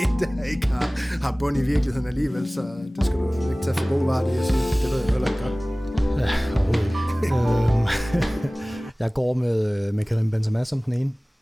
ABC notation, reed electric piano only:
X:1
M:4/4
L:1/16
Q:"Swing 16ths" 1/4=81
K:Ddor
V:1 name="Reed electric piano"
z16 | [G,CFA]8 [G,CFA]4 [A,DGAB]4 | [A,DGB]8 [A,DGB]8 |]
V:2 name="Reed electric piano"
[F,A,B,]2 z6 [C,G,B,]4 [F,G,^C]4 | z4 z [CA] [Ec] [CA]2 z6 z | z16 |]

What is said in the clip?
der ikke har, har bund i virkeligheden alligevel, så det skal du ikke tage for god varer, det jeg siger. Det ved jeg, du heller ikke gør. Ja, overhovedet ikke. øhm, jeg går med, med Karim Benzema som den ene.